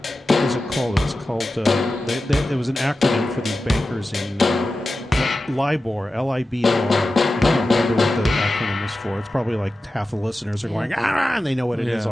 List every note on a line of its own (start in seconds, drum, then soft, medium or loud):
0.04 closed hi-hat medium
0.28 snare loud
0.28 closed hi-hat medium
0.72 closed hi-hat medium
0.97 kick loud
0.97 closed hi-hat medium
1.40 closed hi-hat medium
1.65 snare loud
1.65 closed hi-hat medium
2.08 closed hi-hat medium
2.33 kick loud
2.33 closed hi-hat medium
2.76 closed hi-hat medium
3.01 snare loud
3.01 closed hi-hat medium
3.45 closed hi-hat medium
3.70 kick loud
3.70 closed hi-hat medium
4.14 closed hi-hat medium
4.40 snare loud
4.40 closed hi-hat medium
4.86 closed hi-hat medium
5.12 kick loud
5.12 closed hi-hat medium
5.12 crash medium
6.64 snare medium
6.90 snare medium
7.16 snare medium
7.42 kick medium
7.42 snare medium
7.70 snare medium
7.98 snare medium
8.25 kick medium
8.25 crash medium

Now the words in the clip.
What was it called? It was called. Um, they, they, it was an acronym for these bankers in uh, Li- LIBOR, L I B O R. I can't Oh. remember what the acronym was for. It's probably like half the listeners are Yeah. going ah, and they know what it is Yeah.